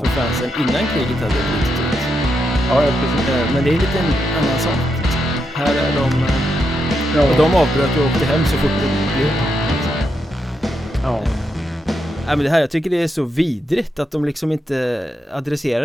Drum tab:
CC |x-x-x-x-x-x-x-x-|x-x-x-x-x-x-x-x-|x-x-x-x-x-x-x-x-|x-x-x-x---------|
HH |----------------|----------------|----------------|----------------|
SD |----o-------o---|----o-------o---|----o-------o---|----o---oo------|
T1 |----------------|----------------|----------------|-----------o----|
T2 |----------------|----------------|----------------|------------o---|
FT |----------------|----------------|----------------|--------------oo|
BD |o-------o-o---o-|o-------o-o-----|o-------o-o---o-|o-----o---------|

CC |----------------|
HH |o---o---o---o---|
SD |----o-------o---|
T1 |----------------|
T2 |----------------|
FT |----------------|
BD |o-----o-o-------|